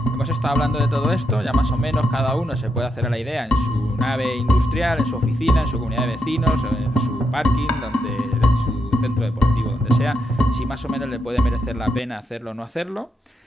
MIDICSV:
0, 0, Header, 1, 3, 480
1, 0, Start_track
1, 0, Tempo, 491803
1, 1505, Time_signature, 4, 2, 24, 8
1, 11700, End_track
2, 0, Start_track
2, 0, Title_t, "Taiko and cinematic ensemble drums"
2, 53, Note_on_c, 9, 45, 58
2, 58, Note_on_c, 9, 48, 63
2, 60, Note_on_c, 9, 47, 63
2, 151, Note_off_c, 9, 45, 0
2, 156, Note_off_c, 9, 48, 0
2, 157, Note_off_c, 9, 47, 0
2, 199, Note_on_c, 9, 45, 52
2, 201, Note_on_c, 9, 47, 64
2, 293, Note_off_c, 9, 45, 0
2, 293, Note_on_c, 9, 45, 56
2, 296, Note_off_c, 9, 47, 0
2, 296, Note_on_c, 9, 47, 62
2, 390, Note_off_c, 9, 45, 0
2, 394, Note_off_c, 9, 47, 0
2, 437, Note_on_c, 9, 47, 59
2, 443, Note_on_c, 9, 45, 61
2, 443, Note_on_c, 9, 48, 45
2, 534, Note_off_c, 9, 47, 0
2, 537, Note_on_c, 9, 47, 63
2, 541, Note_off_c, 9, 45, 0
2, 541, Note_off_c, 9, 48, 0
2, 544, Note_on_c, 9, 45, 63
2, 546, Note_on_c, 9, 41, 61
2, 546, Note_on_c, 9, 48, 63
2, 634, Note_off_c, 9, 47, 0
2, 641, Note_off_c, 9, 45, 0
2, 644, Note_off_c, 9, 41, 0
2, 644, Note_off_c, 9, 48, 0
2, 679, Note_on_c, 9, 47, 56
2, 683, Note_on_c, 9, 45, 64
2, 776, Note_off_c, 9, 47, 0
2, 780, Note_off_c, 9, 45, 0
2, 780, Note_on_c, 9, 45, 85
2, 780, Note_on_c, 9, 47, 85
2, 877, Note_off_c, 9, 47, 0
2, 878, Note_off_c, 9, 45, 0
2, 927, Note_on_c, 9, 48, 48
2, 1017, Note_on_c, 9, 45, 85
2, 1024, Note_off_c, 9, 48, 0
2, 1024, Note_on_c, 9, 47, 87
2, 1025, Note_on_c, 9, 48, 63
2, 1115, Note_off_c, 9, 45, 0
2, 1121, Note_off_c, 9, 47, 0
2, 1122, Note_off_c, 9, 48, 0
2, 1255, Note_on_c, 9, 45, 83
2, 1263, Note_on_c, 9, 47, 85
2, 1352, Note_off_c, 9, 45, 0
2, 1361, Note_off_c, 9, 47, 0
2, 1413, Note_on_c, 9, 48, 49
2, 1496, Note_on_c, 9, 45, 59
2, 1501, Note_on_c, 9, 47, 66
2, 1505, Note_off_c, 9, 48, 0
2, 1505, Note_on_c, 9, 48, 62
2, 1509, Note_on_c, 9, 41, 75
2, 1593, Note_off_c, 9, 45, 0
2, 1599, Note_off_c, 9, 47, 0
2, 1603, Note_off_c, 9, 48, 0
2, 1607, Note_off_c, 9, 41, 0
2, 1644, Note_on_c, 9, 45, 63
2, 1649, Note_on_c, 9, 47, 53
2, 1741, Note_off_c, 9, 45, 0
2, 1741, Note_on_c, 9, 45, 58
2, 1744, Note_on_c, 9, 48, 47
2, 1747, Note_off_c, 9, 47, 0
2, 1749, Note_on_c, 9, 47, 59
2, 1839, Note_off_c, 9, 45, 0
2, 1842, Note_off_c, 9, 48, 0
2, 1847, Note_off_c, 9, 47, 0
2, 1883, Note_on_c, 9, 45, 64
2, 1888, Note_on_c, 9, 48, 53
2, 1893, Note_on_c, 9, 47, 63
2, 1980, Note_off_c, 9, 45, 0
2, 1982, Note_on_c, 9, 45, 61
2, 1985, Note_off_c, 9, 48, 0
2, 1985, Note_on_c, 9, 48, 62
2, 1987, Note_off_c, 9, 47, 0
2, 1987, Note_on_c, 9, 47, 72
2, 2080, Note_off_c, 9, 45, 0
2, 2083, Note_off_c, 9, 48, 0
2, 2084, Note_off_c, 9, 47, 0
2, 2123, Note_on_c, 9, 45, 52
2, 2132, Note_on_c, 9, 47, 64
2, 2221, Note_off_c, 9, 45, 0
2, 2223, Note_on_c, 9, 45, 54
2, 2230, Note_off_c, 9, 47, 0
2, 2230, Note_on_c, 9, 47, 58
2, 2321, Note_off_c, 9, 45, 0
2, 2328, Note_off_c, 9, 47, 0
2, 2464, Note_on_c, 9, 45, 75
2, 2464, Note_on_c, 9, 47, 82
2, 2561, Note_off_c, 9, 47, 0
2, 2562, Note_off_c, 9, 45, 0
2, 2605, Note_on_c, 9, 45, 61
2, 2611, Note_on_c, 9, 47, 59
2, 2700, Note_off_c, 9, 45, 0
2, 2700, Note_on_c, 9, 45, 89
2, 2708, Note_off_c, 9, 47, 0
2, 2708, Note_on_c, 9, 47, 91
2, 2797, Note_off_c, 9, 45, 0
2, 2806, Note_off_c, 9, 47, 0
2, 2946, Note_on_c, 9, 45, 79
2, 2948, Note_on_c, 9, 47, 84
2, 3044, Note_off_c, 9, 45, 0
2, 3046, Note_off_c, 9, 47, 0
2, 3428, Note_on_c, 9, 48, 62
2, 3430, Note_on_c, 9, 41, 88
2, 3432, Note_on_c, 9, 45, 64
2, 3525, Note_off_c, 9, 48, 0
2, 3528, Note_off_c, 9, 41, 0
2, 3530, Note_off_c, 9, 45, 0
2, 3569, Note_on_c, 9, 45, 63
2, 3575, Note_on_c, 9, 48, 19
2, 3662, Note_off_c, 9, 45, 0
2, 3662, Note_on_c, 9, 45, 61
2, 3667, Note_off_c, 9, 48, 0
2, 3667, Note_on_c, 9, 48, 52
2, 3760, Note_off_c, 9, 45, 0
2, 3764, Note_off_c, 9, 48, 0
2, 3800, Note_on_c, 9, 45, 65
2, 3812, Note_on_c, 9, 48, 21
2, 3893, Note_off_c, 9, 45, 0
2, 3893, Note_on_c, 9, 45, 96
2, 3906, Note_off_c, 9, 48, 0
2, 3906, Note_on_c, 9, 48, 58
2, 3991, Note_off_c, 9, 45, 0
2, 4004, Note_off_c, 9, 48, 0
2, 4049, Note_on_c, 9, 48, 22
2, 4144, Note_off_c, 9, 48, 0
2, 4144, Note_on_c, 9, 48, 53
2, 4241, Note_off_c, 9, 48, 0
2, 4282, Note_on_c, 9, 45, 70
2, 4296, Note_on_c, 9, 48, 20
2, 4379, Note_off_c, 9, 45, 0
2, 4381, Note_on_c, 9, 45, 90
2, 4386, Note_off_c, 9, 48, 0
2, 4386, Note_on_c, 9, 48, 68
2, 4390, Note_on_c, 9, 41, 112
2, 4479, Note_off_c, 9, 45, 0
2, 4483, Note_off_c, 9, 48, 0
2, 4487, Note_off_c, 9, 41, 0
2, 4539, Note_on_c, 9, 48, 21
2, 4625, Note_on_c, 9, 45, 63
2, 4629, Note_off_c, 9, 48, 0
2, 4629, Note_on_c, 9, 48, 49
2, 4723, Note_off_c, 9, 45, 0
2, 4726, Note_off_c, 9, 48, 0
2, 4767, Note_on_c, 9, 45, 61
2, 4774, Note_on_c, 9, 48, 18
2, 4863, Note_off_c, 9, 45, 0
2, 4863, Note_on_c, 9, 45, 84
2, 4872, Note_off_c, 9, 48, 0
2, 4874, Note_on_c, 9, 48, 73
2, 4961, Note_off_c, 9, 45, 0
2, 4971, Note_off_c, 9, 48, 0
2, 5018, Note_on_c, 9, 48, 45
2, 5100, Note_on_c, 9, 45, 94
2, 5113, Note_off_c, 9, 48, 0
2, 5113, Note_on_c, 9, 48, 58
2, 5197, Note_off_c, 9, 45, 0
2, 5210, Note_off_c, 9, 48, 0
2, 5255, Note_on_c, 9, 48, 21
2, 5345, Note_off_c, 9, 48, 0
2, 5345, Note_on_c, 9, 48, 68
2, 5351, Note_on_c, 9, 41, 107
2, 5352, Note_on_c, 9, 47, 75
2, 5442, Note_off_c, 9, 48, 0
2, 5449, Note_off_c, 9, 41, 0
2, 5450, Note_off_c, 9, 47, 0
2, 5498, Note_on_c, 9, 48, 21
2, 5500, Note_on_c, 9, 47, 64
2, 5593, Note_off_c, 9, 48, 0
2, 5593, Note_on_c, 9, 48, 59
2, 5598, Note_off_c, 9, 47, 0
2, 5599, Note_on_c, 9, 47, 63
2, 5691, Note_off_c, 9, 48, 0
2, 5697, Note_off_c, 9, 47, 0
2, 5741, Note_on_c, 9, 48, 23
2, 5745, Note_on_c, 9, 47, 60
2, 5834, Note_off_c, 9, 48, 0
2, 5834, Note_on_c, 9, 48, 66
2, 5835, Note_off_c, 9, 47, 0
2, 5835, Note_on_c, 9, 47, 106
2, 5931, Note_off_c, 9, 48, 0
2, 5933, Note_off_c, 9, 47, 0
2, 5979, Note_on_c, 9, 48, 22
2, 6069, Note_off_c, 9, 48, 0
2, 6069, Note_on_c, 9, 48, 60
2, 6167, Note_off_c, 9, 48, 0
2, 6217, Note_on_c, 9, 48, 22
2, 6223, Note_on_c, 9, 47, 68
2, 6312, Note_off_c, 9, 48, 0
2, 6312, Note_on_c, 9, 41, 114
2, 6312, Note_on_c, 9, 48, 75
2, 6315, Note_off_c, 9, 47, 0
2, 6315, Note_on_c, 9, 47, 92
2, 6410, Note_off_c, 9, 41, 0
2, 6410, Note_off_c, 9, 48, 0
2, 6413, Note_off_c, 9, 47, 0
2, 6459, Note_on_c, 9, 48, 24
2, 6552, Note_on_c, 9, 47, 73
2, 6553, Note_off_c, 9, 48, 0
2, 6553, Note_on_c, 9, 48, 61
2, 6649, Note_off_c, 9, 47, 0
2, 6651, Note_off_c, 9, 48, 0
2, 6698, Note_on_c, 9, 47, 68
2, 6698, Note_on_c, 9, 48, 22
2, 6790, Note_off_c, 9, 47, 0
2, 6790, Note_on_c, 9, 47, 97
2, 6792, Note_off_c, 9, 48, 0
2, 6792, Note_on_c, 9, 48, 80
2, 6887, Note_off_c, 9, 47, 0
2, 6889, Note_off_c, 9, 48, 0
2, 6936, Note_on_c, 9, 48, 48
2, 7029, Note_off_c, 9, 48, 0
2, 7029, Note_on_c, 9, 48, 62
2, 7034, Note_on_c, 9, 47, 94
2, 7127, Note_off_c, 9, 48, 0
2, 7132, Note_off_c, 9, 47, 0
2, 7177, Note_on_c, 9, 48, 25
2, 7266, Note_on_c, 9, 45, 91
2, 7273, Note_on_c, 9, 41, 87
2, 7275, Note_off_c, 9, 48, 0
2, 7276, Note_on_c, 9, 48, 72
2, 7363, Note_off_c, 9, 45, 0
2, 7370, Note_off_c, 9, 41, 0
2, 7374, Note_off_c, 9, 48, 0
2, 7418, Note_on_c, 9, 48, 23
2, 7508, Note_on_c, 9, 37, 70
2, 7515, Note_off_c, 9, 48, 0
2, 7516, Note_on_c, 9, 48, 61
2, 7606, Note_off_c, 9, 37, 0
2, 7613, Note_off_c, 9, 48, 0
2, 7660, Note_on_c, 9, 48, 25
2, 7753, Note_off_c, 9, 48, 0
2, 7753, Note_on_c, 9, 48, 71
2, 7850, Note_off_c, 9, 48, 0
2, 7893, Note_on_c, 9, 45, 81
2, 7896, Note_on_c, 9, 48, 23
2, 7990, Note_off_c, 9, 45, 0
2, 7991, Note_off_c, 9, 48, 0
2, 7991, Note_on_c, 9, 48, 61
2, 8089, Note_off_c, 9, 48, 0
2, 8127, Note_on_c, 9, 45, 92
2, 8142, Note_on_c, 9, 48, 21
2, 8218, Note_off_c, 9, 45, 0
2, 8218, Note_on_c, 9, 45, 92
2, 8225, Note_on_c, 9, 41, 102
2, 8236, Note_off_c, 9, 48, 0
2, 8236, Note_on_c, 9, 48, 69
2, 8316, Note_off_c, 9, 45, 0
2, 8322, Note_off_c, 9, 41, 0
2, 8333, Note_off_c, 9, 48, 0
2, 8380, Note_on_c, 9, 48, 22
2, 8461, Note_on_c, 9, 45, 93
2, 8475, Note_off_c, 9, 48, 0
2, 8475, Note_on_c, 9, 48, 57
2, 8559, Note_off_c, 9, 45, 0
2, 8573, Note_off_c, 9, 48, 0
2, 8621, Note_on_c, 9, 48, 20
2, 8710, Note_on_c, 9, 45, 86
2, 8714, Note_off_c, 9, 48, 0
2, 8714, Note_on_c, 9, 48, 74
2, 8808, Note_off_c, 9, 45, 0
2, 8811, Note_off_c, 9, 48, 0
2, 8856, Note_on_c, 9, 48, 44
2, 8947, Note_on_c, 9, 45, 87
2, 8954, Note_off_c, 9, 48, 0
2, 8954, Note_on_c, 9, 48, 52
2, 9045, Note_off_c, 9, 45, 0
2, 9052, Note_off_c, 9, 48, 0
2, 9099, Note_on_c, 9, 48, 21
2, 9188, Note_on_c, 9, 41, 90
2, 9190, Note_off_c, 9, 48, 0
2, 9190, Note_on_c, 9, 48, 65
2, 9194, Note_on_c, 9, 45, 101
2, 9194, Note_on_c, 9, 47, 92
2, 9286, Note_off_c, 9, 41, 0
2, 9287, Note_off_c, 9, 48, 0
2, 9292, Note_off_c, 9, 45, 0
2, 9292, Note_off_c, 9, 47, 0
2, 9421, Note_on_c, 9, 48, 54
2, 9429, Note_on_c, 9, 47, 62
2, 9433, Note_on_c, 9, 45, 61
2, 9519, Note_off_c, 9, 48, 0
2, 9527, Note_off_c, 9, 47, 0
2, 9530, Note_off_c, 9, 45, 0
2, 9572, Note_on_c, 9, 48, 22
2, 9573, Note_on_c, 9, 47, 62
2, 9574, Note_on_c, 9, 45, 64
2, 9659, Note_off_c, 9, 48, 0
2, 9659, Note_on_c, 9, 48, 69
2, 9670, Note_off_c, 9, 47, 0
2, 9670, Note_on_c, 9, 47, 99
2, 9671, Note_off_c, 9, 45, 0
2, 9673, Note_on_c, 9, 45, 90
2, 9756, Note_off_c, 9, 48, 0
2, 9767, Note_off_c, 9, 47, 0
2, 9771, Note_off_c, 9, 45, 0
2, 9809, Note_on_c, 9, 48, 22
2, 9900, Note_off_c, 9, 48, 0
2, 9900, Note_on_c, 9, 48, 53
2, 9997, Note_off_c, 9, 48, 0
2, 10049, Note_on_c, 9, 47, 65
2, 10052, Note_on_c, 9, 48, 21
2, 10053, Note_on_c, 9, 45, 67
2, 10143, Note_on_c, 9, 41, 99
2, 10146, Note_off_c, 9, 47, 0
2, 10149, Note_off_c, 9, 48, 0
2, 10150, Note_off_c, 9, 45, 0
2, 10153, Note_on_c, 9, 48, 69
2, 10241, Note_off_c, 9, 41, 0
2, 10251, Note_off_c, 9, 48, 0
2, 10389, Note_on_c, 9, 48, 52
2, 10487, Note_off_c, 9, 48, 0
2, 10632, Note_on_c, 9, 48, 75
2, 10730, Note_off_c, 9, 48, 0
2, 10770, Note_on_c, 9, 48, 43
2, 10867, Note_off_c, 9, 48, 0
2, 10869, Note_on_c, 9, 48, 52
2, 10966, Note_off_c, 9, 48, 0
2, 11013, Note_on_c, 9, 48, 21
2, 11105, Note_on_c, 9, 41, 88
2, 11109, Note_on_c, 9, 45, 68
2, 11110, Note_off_c, 9, 48, 0
2, 11110, Note_on_c, 9, 48, 65
2, 11203, Note_off_c, 9, 41, 0
2, 11206, Note_off_c, 9, 45, 0
2, 11208, Note_off_c, 9, 48, 0
2, 11249, Note_on_c, 9, 48, 22
2, 11250, Note_on_c, 9, 45, 58
2, 11346, Note_off_c, 9, 45, 0
2, 11346, Note_on_c, 9, 45, 61
2, 11347, Note_off_c, 9, 48, 0
2, 11350, Note_on_c, 9, 48, 55
2, 11444, Note_off_c, 9, 45, 0
2, 11447, Note_off_c, 9, 48, 0
2, 11492, Note_on_c, 9, 45, 62
2, 11492, Note_on_c, 9, 48, 24
2, 11582, Note_off_c, 9, 48, 0
2, 11582, Note_on_c, 9, 48, 68
2, 11589, Note_off_c, 9, 45, 0
2, 11590, Note_on_c, 9, 45, 89
2, 11680, Note_off_c, 9, 48, 0
2, 11688, Note_off_c, 9, 45, 0
2, 11700, End_track
3, 0, Start_track
3, 0, Title_t, "Drums"
3, 65, Note_on_c, 9, 76, 40
3, 162, Note_off_c, 9, 76, 0
3, 305, Note_on_c, 9, 76, 38
3, 403, Note_off_c, 9, 76, 0
3, 541, Note_on_c, 9, 76, 44
3, 639, Note_off_c, 9, 76, 0
3, 784, Note_on_c, 9, 76, 37
3, 882, Note_off_c, 9, 76, 0
3, 929, Note_on_c, 9, 76, 37
3, 1020, Note_off_c, 9, 76, 0
3, 1020, Note_on_c, 9, 76, 36
3, 1118, Note_off_c, 9, 76, 0
3, 1501, Note_on_c, 9, 76, 48
3, 1598, Note_off_c, 9, 76, 0
3, 1889, Note_on_c, 9, 76, 40
3, 1982, Note_off_c, 9, 76, 0
3, 1982, Note_on_c, 9, 76, 42
3, 2080, Note_off_c, 9, 76, 0
3, 2225, Note_on_c, 9, 76, 39
3, 2323, Note_off_c, 9, 76, 0
3, 3426, Note_on_c, 9, 76, 50
3, 3523, Note_off_c, 9, 76, 0
3, 3912, Note_on_c, 9, 76, 41
3, 4010, Note_off_c, 9, 76, 0
3, 4146, Note_on_c, 9, 76, 37
3, 4244, Note_off_c, 9, 76, 0
3, 4393, Note_on_c, 9, 76, 56
3, 4491, Note_off_c, 9, 76, 0
3, 4873, Note_on_c, 9, 76, 40
3, 4970, Note_off_c, 9, 76, 0
3, 5352, Note_on_c, 9, 76, 51
3, 5449, Note_off_c, 9, 76, 0
3, 5834, Note_on_c, 9, 76, 42
3, 5931, Note_off_c, 9, 76, 0
3, 6069, Note_on_c, 9, 76, 38
3, 6167, Note_off_c, 9, 76, 0
3, 6314, Note_on_c, 9, 76, 52
3, 6412, Note_off_c, 9, 76, 0
3, 6797, Note_on_c, 9, 76, 45
3, 6895, Note_off_c, 9, 76, 0
3, 7271, Note_on_c, 9, 76, 50
3, 7369, Note_off_c, 9, 76, 0
3, 7750, Note_on_c, 9, 76, 47
3, 7848, Note_off_c, 9, 76, 0
3, 7991, Note_on_c, 9, 76, 38
3, 8089, Note_off_c, 9, 76, 0
3, 8233, Note_on_c, 9, 76, 54
3, 8330, Note_off_c, 9, 76, 0
3, 8714, Note_on_c, 9, 76, 41
3, 8812, Note_off_c, 9, 76, 0
3, 9189, Note_on_c, 9, 76, 51
3, 9287, Note_off_c, 9, 76, 0
3, 9669, Note_on_c, 9, 76, 43
3, 9766, Note_off_c, 9, 76, 0
3, 9910, Note_on_c, 9, 76, 34
3, 10007, Note_off_c, 9, 76, 0
3, 10153, Note_on_c, 9, 76, 47
3, 10250, Note_off_c, 9, 76, 0
3, 10628, Note_on_c, 9, 76, 35
3, 10726, Note_off_c, 9, 76, 0
3, 11111, Note_on_c, 9, 76, 41
3, 11208, Note_off_c, 9, 76, 0
3, 11589, Note_on_c, 9, 76, 37
3, 11686, Note_off_c, 9, 76, 0
3, 11700, End_track
0, 0, End_of_file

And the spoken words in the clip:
Hemos estado hablando de todo esto, ya más o menos cada uno se puede hacer a la idea en su nave industrial, en su oficina, en su comunidad de vecinos, en su parking, donde, en su centro deportivo, donde sea, si más o menos le puede merecer la pena hacerlo o no hacerlo.